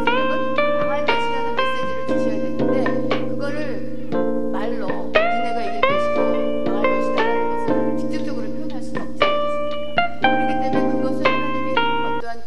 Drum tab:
HH |x-x-x-x-x-x-x-x-|x-x-x-x-x-x-x-x-|x-x-x-x-x-x-x-x-|
SD |----o------ro---|---ro-------o---|---ro-------o---|
BD |---o---o--o-----|o--o---o--o---o-|---o---o--o-----|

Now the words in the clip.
세력은 망할 것이라는 메시지를 주셔야 되는데 그거를 말로 니네가 이길 것이고 망할 것이다라는 것을 직접적으로 표현할 수는 없지 않겠습니까? 그렇기 때문에 그것을 하나님이 어떠한